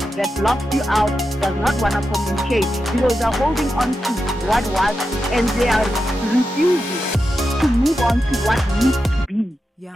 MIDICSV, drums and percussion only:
0, 0, Header, 1, 2, 480
1, 0, Start_track
1, 0, Key_signature, -5, "major"
1, 0, Tempo, 476190
1, 1442, Time_signature, 4, 2, 24, 8
1, 9335, End_track
2, 0, Start_track
2, 0, Title_t, "Drums"
2, 3, Note_on_c, 9, 39, 47
2, 3, Note_on_c, 9, 42, 82
2, 7, Note_on_c, 9, 82, 34
2, 104, Note_off_c, 9, 39, 0
2, 104, Note_off_c, 9, 42, 0
2, 108, Note_off_c, 9, 82, 0
2, 123, Note_on_c, 9, 42, 37
2, 224, Note_off_c, 9, 42, 0
2, 243, Note_on_c, 9, 46, 99
2, 247, Note_on_c, 9, 82, 72
2, 344, Note_off_c, 9, 46, 0
2, 348, Note_off_c, 9, 82, 0
2, 363, Note_on_c, 9, 42, 51
2, 367, Note_on_c, 9, 82, 43
2, 464, Note_off_c, 9, 42, 0
2, 468, Note_off_c, 9, 82, 0
2, 483, Note_on_c, 9, 39, 50
2, 483, Note_on_c, 9, 42, 82
2, 487, Note_on_c, 9, 82, 33
2, 584, Note_off_c, 9, 39, 0
2, 584, Note_off_c, 9, 42, 0
2, 588, Note_off_c, 9, 82, 0
2, 603, Note_on_c, 9, 42, 37
2, 703, Note_off_c, 9, 42, 0
2, 723, Note_on_c, 9, 46, 98
2, 726, Note_on_c, 9, 82, 73
2, 823, Note_off_c, 9, 46, 0
2, 827, Note_off_c, 9, 82, 0
2, 843, Note_on_c, 9, 42, 52
2, 847, Note_on_c, 9, 82, 43
2, 944, Note_off_c, 9, 42, 0
2, 947, Note_off_c, 9, 82, 0
2, 963, Note_on_c, 9, 39, 53
2, 963, Note_on_c, 9, 42, 86
2, 966, Note_on_c, 9, 82, 34
2, 1063, Note_off_c, 9, 39, 0
2, 1063, Note_off_c, 9, 42, 0
2, 1067, Note_off_c, 9, 82, 0
2, 1083, Note_on_c, 9, 42, 36
2, 1184, Note_off_c, 9, 42, 0
2, 1202, Note_on_c, 9, 46, 106
2, 1206, Note_on_c, 9, 82, 77
2, 1303, Note_off_c, 9, 46, 0
2, 1307, Note_off_c, 9, 82, 0
2, 1323, Note_on_c, 9, 42, 56
2, 1327, Note_on_c, 9, 82, 46
2, 1424, Note_off_c, 9, 42, 0
2, 1427, Note_off_c, 9, 82, 0
2, 1443, Note_on_c, 9, 39, 58
2, 1443, Note_on_c, 9, 42, 76
2, 1447, Note_on_c, 9, 82, 32
2, 1544, Note_off_c, 9, 39, 0
2, 1544, Note_off_c, 9, 42, 0
2, 1548, Note_off_c, 9, 82, 0
2, 1682, Note_on_c, 9, 46, 103
2, 1686, Note_on_c, 9, 82, 75
2, 1783, Note_off_c, 9, 46, 0
2, 1787, Note_off_c, 9, 82, 0
2, 1803, Note_on_c, 9, 42, 52
2, 1807, Note_on_c, 9, 82, 40
2, 1904, Note_off_c, 9, 42, 0
2, 1907, Note_off_c, 9, 82, 0
2, 1922, Note_on_c, 9, 39, 59
2, 1922, Note_on_c, 9, 42, 80
2, 1926, Note_on_c, 9, 82, 32
2, 2023, Note_off_c, 9, 39, 0
2, 2023, Note_off_c, 9, 42, 0
2, 2027, Note_off_c, 9, 82, 0
2, 2042, Note_on_c, 9, 42, 37
2, 2143, Note_off_c, 9, 42, 0
2, 2162, Note_on_c, 9, 46, 108
2, 2166, Note_on_c, 9, 82, 72
2, 2263, Note_off_c, 9, 46, 0
2, 2267, Note_off_c, 9, 82, 0
2, 2282, Note_on_c, 9, 42, 52
2, 2286, Note_on_c, 9, 82, 41
2, 2383, Note_off_c, 9, 42, 0
2, 2387, Note_off_c, 9, 82, 0
2, 2402, Note_on_c, 9, 39, 66
2, 2402, Note_on_c, 9, 42, 79
2, 2406, Note_on_c, 9, 82, 32
2, 2503, Note_off_c, 9, 39, 0
2, 2503, Note_off_c, 9, 42, 0
2, 2507, Note_off_c, 9, 82, 0
2, 2522, Note_on_c, 9, 42, 36
2, 2623, Note_off_c, 9, 42, 0
2, 2642, Note_on_c, 9, 46, 101
2, 2646, Note_on_c, 9, 82, 74
2, 2743, Note_off_c, 9, 46, 0
2, 2747, Note_off_c, 9, 82, 0
2, 2761, Note_on_c, 9, 42, 53
2, 2765, Note_on_c, 9, 82, 42
2, 2862, Note_off_c, 9, 42, 0
2, 2866, Note_off_c, 9, 82, 0
2, 2882, Note_on_c, 9, 39, 68
2, 2882, Note_on_c, 9, 42, 78
2, 2886, Note_on_c, 9, 82, 33
2, 2983, Note_off_c, 9, 39, 0
2, 2983, Note_off_c, 9, 42, 0
2, 2987, Note_off_c, 9, 82, 0
2, 3002, Note_on_c, 9, 42, 35
2, 3103, Note_off_c, 9, 42, 0
2, 3122, Note_on_c, 9, 46, 107
2, 3126, Note_on_c, 9, 82, 76
2, 3222, Note_off_c, 9, 46, 0
2, 3226, Note_off_c, 9, 82, 0
2, 3241, Note_on_c, 9, 42, 59
2, 3245, Note_on_c, 9, 82, 44
2, 3342, Note_off_c, 9, 42, 0
2, 3346, Note_off_c, 9, 82, 0
2, 3361, Note_on_c, 9, 39, 74
2, 3361, Note_on_c, 9, 42, 74
2, 3365, Note_on_c, 9, 82, 31
2, 3462, Note_off_c, 9, 39, 0
2, 3462, Note_off_c, 9, 42, 0
2, 3466, Note_off_c, 9, 82, 0
2, 3601, Note_on_c, 9, 39, 76
2, 3601, Note_on_c, 9, 46, 108
2, 3605, Note_on_c, 9, 82, 73
2, 3702, Note_off_c, 9, 39, 0
2, 3702, Note_off_c, 9, 46, 0
2, 3706, Note_off_c, 9, 82, 0
2, 3721, Note_on_c, 9, 42, 49
2, 3725, Note_on_c, 9, 82, 43
2, 3822, Note_off_c, 9, 42, 0
2, 3826, Note_off_c, 9, 82, 0
2, 3841, Note_on_c, 9, 39, 75
2, 3841, Note_on_c, 9, 42, 79
2, 3845, Note_on_c, 9, 82, 32
2, 3941, Note_off_c, 9, 39, 0
2, 3941, Note_off_c, 9, 42, 0
2, 3945, Note_off_c, 9, 82, 0
2, 3961, Note_on_c, 9, 42, 38
2, 4062, Note_off_c, 9, 42, 0
2, 4081, Note_on_c, 9, 39, 78
2, 4081, Note_on_c, 9, 46, 108
2, 4085, Note_on_c, 9, 82, 74
2, 4182, Note_off_c, 9, 39, 0
2, 4182, Note_off_c, 9, 46, 0
2, 4186, Note_off_c, 9, 82, 0
2, 4201, Note_on_c, 9, 42, 48
2, 4205, Note_on_c, 9, 82, 42
2, 4302, Note_off_c, 9, 42, 0
2, 4306, Note_off_c, 9, 82, 0
2, 4321, Note_on_c, 9, 39, 85
2, 4321, Note_on_c, 9, 42, 79
2, 4325, Note_on_c, 9, 82, 33
2, 4422, Note_off_c, 9, 39, 0
2, 4422, Note_off_c, 9, 42, 0
2, 4426, Note_off_c, 9, 82, 0
2, 4441, Note_on_c, 9, 42, 37
2, 4542, Note_off_c, 9, 42, 0
2, 4561, Note_on_c, 9, 39, 82
2, 4561, Note_on_c, 9, 46, 112
2, 4565, Note_on_c, 9, 82, 72
2, 4662, Note_off_c, 9, 39, 0
2, 4662, Note_off_c, 9, 46, 0
2, 4666, Note_off_c, 9, 82, 0
2, 4681, Note_on_c, 9, 42, 52
2, 4685, Note_on_c, 9, 82, 42
2, 4782, Note_off_c, 9, 42, 0
2, 4786, Note_off_c, 9, 82, 0
2, 4801, Note_on_c, 9, 39, 89
2, 4801, Note_on_c, 9, 42, 83
2, 4805, Note_on_c, 9, 82, 31
2, 4902, Note_off_c, 9, 39, 0
2, 4902, Note_off_c, 9, 42, 0
2, 4906, Note_off_c, 9, 82, 0
2, 4922, Note_on_c, 9, 42, 37
2, 5023, Note_off_c, 9, 42, 0
2, 5042, Note_on_c, 9, 39, 91
2, 5042, Note_on_c, 9, 46, 114
2, 5046, Note_on_c, 9, 82, 77
2, 5143, Note_off_c, 9, 39, 0
2, 5143, Note_off_c, 9, 46, 0
2, 5147, Note_off_c, 9, 82, 0
2, 5163, Note_on_c, 9, 42, 54
2, 5166, Note_on_c, 9, 82, 46
2, 5263, Note_off_c, 9, 42, 0
2, 5267, Note_off_c, 9, 82, 0
2, 5283, Note_on_c, 9, 39, 88
2, 5283, Note_on_c, 9, 42, 72
2, 5287, Note_on_c, 9, 82, 32
2, 5384, Note_off_c, 9, 39, 0
2, 5384, Note_off_c, 9, 42, 0
2, 5387, Note_off_c, 9, 82, 0
2, 5401, Note_on_c, 9, 39, 81
2, 5502, Note_off_c, 9, 39, 0
2, 5522, Note_on_c, 9, 39, 95
2, 5522, Note_on_c, 9, 46, 109
2, 5525, Note_on_c, 9, 82, 80
2, 5622, Note_off_c, 9, 39, 0
2, 5622, Note_off_c, 9, 46, 0
2, 5626, Note_off_c, 9, 82, 0
2, 5642, Note_on_c, 9, 39, 79
2, 5642, Note_on_c, 9, 42, 49
2, 5646, Note_on_c, 9, 82, 43
2, 5743, Note_off_c, 9, 39, 0
2, 5743, Note_off_c, 9, 42, 0
2, 5747, Note_off_c, 9, 82, 0
2, 5762, Note_on_c, 9, 39, 99
2, 5762, Note_on_c, 9, 42, 79
2, 5766, Note_on_c, 9, 82, 32
2, 5863, Note_off_c, 9, 39, 0
2, 5863, Note_off_c, 9, 42, 0
2, 5866, Note_off_c, 9, 82, 0
2, 5881, Note_on_c, 9, 39, 87
2, 5881, Note_on_c, 9, 42, 38
2, 5982, Note_off_c, 9, 39, 0
2, 5982, Note_off_c, 9, 42, 0
2, 6002, Note_on_c, 9, 39, 95
2, 6002, Note_on_c, 9, 46, 108
2, 6005, Note_on_c, 9, 82, 76
2, 6102, Note_off_c, 9, 39, 0
2, 6102, Note_off_c, 9, 46, 0
2, 6106, Note_off_c, 9, 82, 0
2, 6122, Note_on_c, 9, 39, 88
2, 6122, Note_on_c, 9, 42, 51
2, 6126, Note_on_c, 9, 82, 42
2, 6222, Note_off_c, 9, 39, 0
2, 6222, Note_off_c, 9, 42, 0
2, 6226, Note_off_c, 9, 82, 0
2, 6722, Note_on_c, 9, 48, 65
2, 6823, Note_off_c, 9, 48, 0
2, 6842, Note_on_c, 9, 48, 67
2, 6943, Note_off_c, 9, 48, 0
2, 7082, Note_on_c, 9, 45, 93
2, 7183, Note_off_c, 9, 45, 0
2, 7202, Note_on_c, 9, 36, 124
2, 7202, Note_on_c, 9, 42, 84
2, 7202, Note_on_c, 9, 49, 99
2, 7206, Note_on_c, 9, 82, 35
2, 7303, Note_off_c, 9, 36, 0
2, 7303, Note_off_c, 9, 42, 0
2, 7303, Note_off_c, 9, 49, 0
2, 7307, Note_off_c, 9, 82, 0
2, 7442, Note_on_c, 9, 46, 105
2, 7446, Note_on_c, 9, 82, 78
2, 7543, Note_off_c, 9, 46, 0
2, 7547, Note_off_c, 9, 82, 0
2, 7563, Note_on_c, 9, 42, 52
2, 7567, Note_on_c, 9, 82, 43
2, 7664, Note_off_c, 9, 42, 0
2, 7667, Note_off_c, 9, 82, 0
2, 7681, Note_on_c, 9, 39, 119
2, 7682, Note_on_c, 9, 36, 114
2, 7682, Note_on_c, 9, 42, 84
2, 7686, Note_on_c, 9, 82, 32
2, 7781, Note_off_c, 9, 39, 0
2, 7783, Note_off_c, 9, 36, 0
2, 7783, Note_off_c, 9, 42, 0
2, 7787, Note_off_c, 9, 82, 0
2, 7803, Note_on_c, 9, 42, 40
2, 7903, Note_off_c, 9, 42, 0
2, 7922, Note_on_c, 9, 46, 103
2, 7926, Note_on_c, 9, 82, 80
2, 8023, Note_off_c, 9, 46, 0
2, 8027, Note_off_c, 9, 82, 0
2, 8043, Note_on_c, 9, 42, 54
2, 8047, Note_on_c, 9, 82, 42
2, 8143, Note_off_c, 9, 42, 0
2, 8147, Note_off_c, 9, 82, 0
2, 8163, Note_on_c, 9, 36, 126
2, 8163, Note_on_c, 9, 42, 83
2, 8167, Note_on_c, 9, 82, 35
2, 8263, Note_off_c, 9, 36, 0
2, 8263, Note_off_c, 9, 42, 0
2, 8267, Note_off_c, 9, 82, 0
2, 8283, Note_on_c, 9, 42, 41
2, 8384, Note_off_c, 9, 42, 0
2, 8403, Note_on_c, 9, 46, 102
2, 8407, Note_on_c, 9, 82, 75
2, 8504, Note_off_c, 9, 46, 0
2, 8508, Note_off_c, 9, 82, 0
2, 8523, Note_on_c, 9, 42, 55
2, 8527, Note_on_c, 9, 82, 45
2, 8624, Note_off_c, 9, 42, 0
2, 8628, Note_off_c, 9, 82, 0
2, 8642, Note_on_c, 9, 39, 127
2, 8643, Note_on_c, 9, 36, 113
2, 8643, Note_on_c, 9, 42, 84
2, 8647, Note_on_c, 9, 82, 33
2, 8742, Note_off_c, 9, 39, 0
2, 8744, Note_off_c, 9, 36, 0
2, 8744, Note_off_c, 9, 42, 0
2, 8748, Note_off_c, 9, 82, 0
2, 8763, Note_on_c, 9, 42, 39
2, 8864, Note_off_c, 9, 42, 0
2, 8882, Note_on_c, 9, 46, 106
2, 8886, Note_on_c, 9, 82, 81
2, 8983, Note_off_c, 9, 46, 0
2, 8987, Note_off_c, 9, 82, 0
2, 9003, Note_on_c, 9, 42, 61
2, 9007, Note_on_c, 9, 82, 48
2, 9104, Note_off_c, 9, 42, 0
2, 9107, Note_off_c, 9, 82, 0
2, 9123, Note_on_c, 9, 36, 120
2, 9123, Note_on_c, 9, 42, 77
2, 9127, Note_on_c, 9, 82, 31
2, 9224, Note_off_c, 9, 36, 0
2, 9224, Note_off_c, 9, 42, 0
2, 9227, Note_off_c, 9, 82, 0
2, 9335, End_track
0, 0, End_of_file